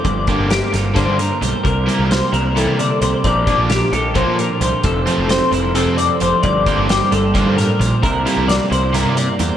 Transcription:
<<
  \new Staff \with { instrumentName = "Clean electric guitar" } { \time 7/8 \key g \dorian \tempo 4 = 131 d''4 g'8 a'8 c''8 bes'8 c''8 | bes'4 c''8 bes'8 a'8 d''8 c''8 | d''4 g'8 a'8 c''8 bes'8 c''8 | a'4 c''8 bes'8 a'8 d''8 c''8 |
d''4 g'8 a'8 c''8 bes'8 c''8 | bes'4 d''8 c''8 bes'8 d''8 c''8 | }
  \new Staff \with { instrumentName = "Overdriven electric guitar" } { \clef bass \time 7/8 \key g \dorian r8 <d g bes d'>8 r4 <d g bes d'>8 r4 | r8 <c g bes e'>8 r4 <c g bes e'>8 r4 | r8 <bes, f bes d'>8 r4 <bes, f bes d'>8 r4 | r8 <c f a c'>8 r4 <c f a c'>8 r4 |
r8 <d g bes d'>8 r4 <d g bes d'>8 r4 | r8 <c g bes e'>8 r4 <c g bes e'>8 r4 | }
  \new Staff \with { instrumentName = "Clean electric guitar" } { \clef bass \time 7/8 \key g \dorian << { r4 bes8 f'4 bes4~ | bes4 bes8 e'2 | <f d' g' bes'>4 d'8 g'4 d'4 | r4 c'8 e'4 c'4 |
r4 bes8 f'2 | <g bes e' bes'>4 bes8 e'4 bes4 | } \\ { <g, f>8 g4. d4 g8 | c8 g4. e8 d8 c8 | bes,8 f4. f4 f8 | f,8 f4. c4 f8 |
g,8 g4. g,8 a,8 bes,8 | c8 g4. g,4 g8 | } >> }
  \new Staff \with { instrumentName = "Picked electric bass" } { \clef bass \time 7/8 \key g \dorian g,,8 r16 g,,8 r16 g,,8. g,8 r16 b,,16 r16 | c,8 r16 c,8 r16 c,8. c8 r16 c,16 r16 | bes,,8 r16 bes,,8 r16 bes,,8. bes,8 r16 c,16 r16 | f,,8 r16 f,,8 r16 f,,8. f,8 r16 f,,16 r16 |
g,,8 r16 g,,8 r16 g,,8. g,8 r16 bes,,16 r16 | c,8 r16 c,8 r16 c,8. c8 r16 e,16 r16 | }
  \new DrumStaff \with { instrumentName = "Drums" } \drummode { \time 7/8 <hh bd>8 <hh bd>8 <hh sn>8 <hh sn>8 <hh bd>8 hh8 hh8 | <hh bd>8 hh8 <hh sn>8 hh8 hh8 hh8 hh8 | <hh bd>8 <hh bd>8 <hh sn>8 hh8 <hh bd>8 hh8 hh8 | <hh bd>8 hh8 <hh sn>8 hh8 hh8 hh8 hh8 |
<hh bd>8 <hh bd>8 <hh sn>8 hh8 <hh bd>8 <hh sn>8 hh8 | <hh bd>8 hh8 <hh sn>8 hh8 hh8 hh8 hh8 | }
>>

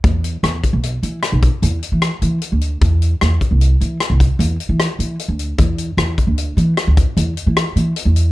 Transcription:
<<
  \new Staff \with { instrumentName = "Upright bass" } { \clef bass \time 7/4 \key c \major \tempo 4 = 152 e,4 e,8 r16 b,,8. e8 r16 b,,8 r16 e,8 r16 e8 r16 e8 r16 d,8. | e,4 e,8 r16 c,8. e8 r16 c,8 r16 e,8 r16 e8 r16 e8 r16 d,8. | e,4 e,8 r16 d,8. e8 r16 d,8 r16 e,8 r16 e8 r16 e8 r16 e,8. | }
  \new DrumStaff \with { instrumentName = "Drums" } \drummode { \time 7/4 <hh bd>8 hh8 <hh ss>8 <hh bd>8 hh8 hh8 <hh ss>8 <hh bd>8 hh8 hh8 <hh ss>8 hh8 hh8 hh8 | <hh bd>8 hh8 <hh ss>8 <hh bd>8 hh8 hh8 <hh ss>8 <hh bd>8 hh8 hh8 <hh ss>8 hh8 hh8 hh8 | <hh bd>8 hh8 <hh ss>8 <hh bd>8 hh8 hh8 <hh ss>8 <hh bd>8 hh8 hh8 <hh ss>8 hh8 hh8 hh8 | }
>>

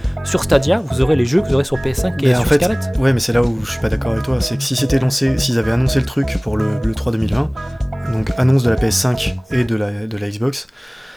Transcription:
<<
  \new Staff \with { instrumentName = "Clean electric guitar" } { \time 4/4 \key fis \mixolydian \tempo 4 = 124 r16 <gis' ais' e''>16 <gis' ais' e''>16 r16 <gis' ais' e''>8 r16 <gis' ais' e''>16 <gis' ais' fis''>8 r16 <gis' ais' e''>16 r8 <gis' ais' e''>8 | <gis' ais' e''>8 r16 <gis' ais' fis''>16 r8 <gis' ais' e''>16 <gis' ais' e''>16 r4. <gis' ais' e''>8 | r16 <e' b' dis''>16 <e' b' dis''>16 r16 <e' b' dis''>8 r16 <e' b' dis''>16 <e' b' e''>8 r16 <e' b' dis''>16 r8 <e' b' dis''>8 | <e' b' dis''>8 r16 <e' b' e''>16 r8 <e' b' dis''>16 <e' b' dis''>16 r4. <e' b' dis''>8 |
r16 <gis' ais' e''>16 <gis' ais' e''>16 r16 <gis' ais' e''>8 r16 <gis' ais' e''>16 <gis' ais' fis''>8 r16 <gis' ais' e''>16 r8 <gis' ais' e''>8 | }
  \new Staff \with { instrumentName = "Fingered electric bass" } { \clef bass \time 4/4 \key fis \mixolydian fis,,8. fis,,16 r16 fis,16 r16 e,16 r16 fis,16 r16 fis,,16 fis,16 r16 fis,,16 eis,,16 | fis,,8 r16 fis,,16 r16 fis,,16 fis,8 r16 fis,,16 r16 gis,,16 r16 fis,,16 e,,16 bis,,16 | cis,8. cis,16 r16 cis16 r16 b,16 r16 cis16 r16 cis,16 cis16 r16 cis,16 bis,,16 | cis,8 r16 cis,16 r16 cis,16 cis8 r16 cis,16 r16 e,16 cis,8 eis,,8 |
fis,,8. fis,,16 r16 fis,16 r16 e,16 r16 fis,16 r16 fis,,16 fis,16 r16 fis,,16 eis,,16 | }
  \new DrumStaff \with { instrumentName = "Drums" } \drummode { \time 4/4 <hh bd>8 hho16 hh16 <hh bd sn>8 hho16 hh16 <hh bd>8 hho16 hh16 <hh bd sn>8 hho16 hh16 | <hh bd>8 hho16 hh16 <hh bd sn>8 hho16 hh16 <hh bd>8 hho16 hh16 <hh bd sn>8 hho16 hh16 | <hh bd>8 hho16 hh16 <hh bd sn>8 hho16 hh16 <hh bd>8 hho16 hh16 <hh bd sn>8 hho16 hh16 | <hh bd>8 hho16 hh16 <hh bd sn>8 hho16 hh16 <hh bd>8 hho16 hh16 <hh bd sn>8 hho16 hh16 |
<hh bd>8 hho16 hh16 <hh bd sn>8 hho16 hh16 <hh bd>8 hho16 hh16 <hh bd sn>8 hho16 hh16 | }
>>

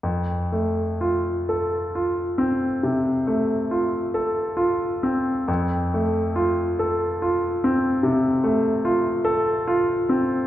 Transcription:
\new Staff \with { instrumentName = "Grand piano" } { \time 12/8 \key f \major \tempo 4. = 46 f,8 a8 f'8 a'8 f'8 c'8 c8 a8 f'8 a'8 f'8 c'8 | f,8 a8 f'8 a'8 f'8 c'8 c8 a8 f'8 a'8 f'8 c'8 | }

